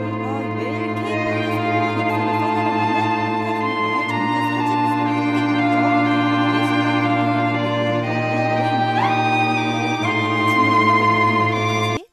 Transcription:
<<
  \new Staff \with { instrumentName = "Violin" } { \time 4/4 \key bes \major \tempo 4 = 60 r4 ees''16 g''16 f''8 a''4. c'''8 | bes''8 a''8 g''8 f''8 g''4 f''8 d''8 | ees''8 g''8 ees'''8 d'''8 c'''4. d'''8 | }
  \new Staff \with { instrumentName = "Violin" } { \time 4/4 \key bes \major f'1 | f'1 | g'2 f'2 | }
  \new Staff \with { instrumentName = "Viola" } { \time 4/4 \key bes \major ees'1 | d'1 | ees'1 | }
  \new Staff \with { instrumentName = "Cello" } { \clef bass \time 4/4 \key bes \major a,1 | bes,1~ | bes,2 a,2 | }
>>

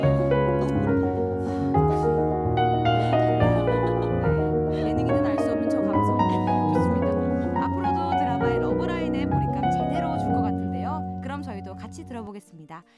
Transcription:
\new Staff \with { instrumentName = "Grand piano" } { \time 6/8 \key fis \major \tempo 4. = 71 << { cis''8 b'4 ais'4. | gis'8 ais'4 fis''8 eis''8 dis''8 | d''8 b'4 ais'4. | cis''8 dis''4 b''8 ais''8 gis''8 |
b'8 cis''4 ais''8 gis''8 fis''8 | ais'8 b'4 gis''8 fis''16 dis''16 eis''8 | fis''2~ fis''8 r8 | } \\ { cis,16 <cis' eis'>16 gis16 <cis' eis'>16 <cis' eis'>16 gis,16 fis,16 <cis' fis'>16 ais16 <cis' fis'>16 <cis' fis'>16 cis16 | dis,16 <dis' fis'>16 ais16 <dis' fis'>16 <dis' fis'>16 ais,16 ais16 <dis' fis'>16 ais,16 <dis' fis'>16 <dis' fis'>16 ais16 | ais,,16 <eis' gis'>16 ais16 <eis' gis'>16 <eis' gis'>16 eis,16 dis,16 <dis' fis'>16 ais16 <dis' fis'>16 <dis' fis'>16 ais,16 | g,16 <cis' dis'>16 ais16 <cis' dis'>16 <cis' dis'>16 g16 gis,16 <b dis'>16 fis16 <b dis'>16 <b dis'>16 dis16 |
eis,16 <b cis'>16 gis16 <b cis'>16 <b cis'>16 eis16 fis,16 cis'16 fis16 cis'16 cis'16 cis16 | b,,16 <b dis'>16 fis16 <b dis'>16 <b dis'>16 fis,16 cis,16 <b cis'>16 eis16 <b cis'>16 <b cis'>16 gis,16 | <fis, fis ais cis'>2. | } >> }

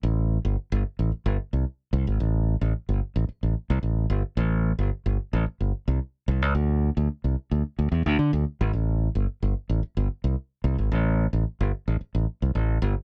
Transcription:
\new Staff \with { instrumentName = "Fingered electric bass" } { \clef bass \time 4/4 \key a \minor \tempo 4 = 110 a,,8. g,,16 r16 g,,16 r16 a,,16 r16 g,,16 r16 c,16 r8 c,16 gis,,16 | a,,8. a,,16 r16 g,,16 r16 a,,16 r16 a,,16 r16 c,16 a,,8 g,,16 r16 | a,,8. g,,16 r16 g,,16 r16 a,,16 r16 g,,16 r16 c,16 r8 c,16 cis,16 | d,8. d,16 r16 c,16 r16 d,16 r16 d,16 e,16 d,16 d16 d,16 r16 gis,,16 |
a,,8. g,,16 r16 g,,16 r16 a,,16 r16 g,,16 r16 c,16 r8 c,16 gis,,16 | a,,8. a,,16 r16 g,,16 r16 a,,16 r16 a,,16 r16 c,16 a,,8 g,,16 r16 | }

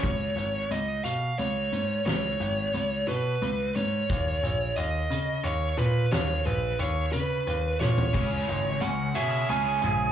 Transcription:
<<
  \new Staff \with { instrumentName = "Lead electric guitar" } { \time 6/8 \key cis \dorian \tempo 4. = 59 cis''4 dis''8 eis''8 cis''4 | cis''4. b'4 cis''8~ | cis''4 dis''4 cis''8 b'8 | cis''8 b'8 cis''8 b'4 cis''8~ |
cis''4 fis''8 e''8 gis''4 | }
  \new Staff \with { instrumentName = "Clean electric guitar" } { \time 6/8 \key cis \dorian r2. | r2. | r2. | r2. |
cis8 gis8 cis'8 gis'8 cis'8 gis'8 | }
  \new Staff \with { instrumentName = "Distorted electric guitar" } { \clef bass \time 6/8 \key cis \dorian r2. | r2. | r2. | r2. |
<cis gis cis'>8 <cis gis>8 <cis gis>8 <cis gis cis'>4 <cis gis>8 | }
  \new Staff \with { instrumentName = "Grand piano" } { \clef bass \time 6/8 \key cis \dorian cis,8 gis,,8 cis,8 b,8 cis,8 gis,8 | cis,8 gis,,8 cis,8 b,8 cis,8 gis,8 | dis,8 ais,,8 dis,8 cis8 dis,8 ais,8 | dis,8 ais,,8 dis,8 cis8 dis,8 ais,8 |
cis,8 gis,,8 cis,8 b,8 cis,8 ais,,8 | }
  \new DrumStaff \with { instrumentName = "Drums" } \drummode { \time 6/8 <hh bd>8 hh8 hh8 hh8 hh8 hh8 | <hh sn>8 hh8 hh8 hh8 hh8 hh8 | <hh bd>8 hh8 hh8 hh8 hh8 hh8 | <hh sn>8 hh8 hh8 hh8 hh8 sn16 tomfh16 |
<hh bd>8 hh8 hh8 hh8 hh8 hh8 | }
>>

